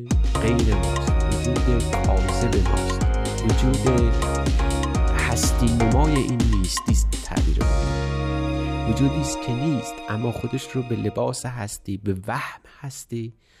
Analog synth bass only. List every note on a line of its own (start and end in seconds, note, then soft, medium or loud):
0.35 0.69 C#2 loud
0.72 1.05 C#2 loud
1.07 1.54 D#2 loud
1.56 1.90 D#2 loud
1.93 2.26 F#1 medium
2.29 2.63 F#1 loud
2.66 2.99 F#1 loud
3.49 3.84 G#2 loud
3.87 4.20 C#2 loud
4.22 4.57 C#2 loud
4.59 4.92 C#2 loud
5.80 6.11 F#1 medium
7.61 9.26 C#2 loud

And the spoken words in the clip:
غیر ماست وجود کاذب ماست وجود هستی نمای این نیستی است به تعبیر مولانا. وجودی است که نیست اما خودش رو به لباس هستی به وهم هستی